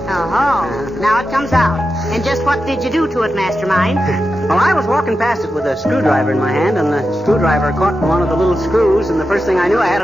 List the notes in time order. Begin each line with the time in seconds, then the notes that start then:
Already playing: A1 G#4 C#5 E5 G#5
0.18 B4
0.45 C#5
0.71 G#4
1.00 C#5
1.26 E5
1.52 E2 D#5
1.78 G#5
2.04 G#4
2.30 B4
2.53 A4
2.77 B4
3.00 G#4
3.25 B4
3.49 D#5
3.73 F#2 E5
3.96 G#5
4.19 G#4
4.43 A4
4.66 G#4
4.89 A4
5.11 G#4
5.36 A4
5.60 E5
5.85 G#2 D#5
6.03 D#4 F#5
6.32 F#4
6.39 D#4
6.55 B4
6.78 A4
7.03 B4
7.08 D#4
7.27 D2 E5
7.51 F#5
7.77 F#4
8.02 C#2 D#5
8.27 E5
8.56 E4
8.80 B4
9.08 A4
9.35 B4
9.63 E4
9.87 B4